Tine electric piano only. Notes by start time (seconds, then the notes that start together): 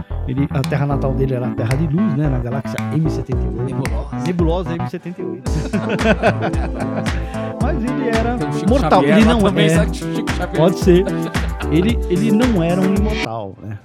0.91 A3 C#4 E4 G4
3.05 A3 C#4 E4 G4
3.32 F#3 B3 E4 F#4
5.19 F#3 B3 E4 F#4
5.46 A3 C4 E4 A4
5.86 A3 C4 E4 A4
6.40 A3 C4 E4 A4
7.60 A3 D4 F#4 A4
8.01 A3 D4 F#4 A4
8.54 A3 D4 F#4 A4
9.75 B3 D4 E4 G4
10.15 B3 D4 E4 G4
10.69 B3 D4 E4 G4
11.62 A3 D4 F#4 A4
12.29 A3 D4 F#4 A4
12.83 A3 D4 F#4 A4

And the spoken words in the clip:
Ele, a terra natal dele era a Terra de Luz, né? Na galáxia M78. Nebulosa. Nebulosa M78. né? Mas ele era um Chico mortal. Xavier ele não também, é. sabe que Chico Xavier... Pode ser. Ele, ele não era um imortal, né?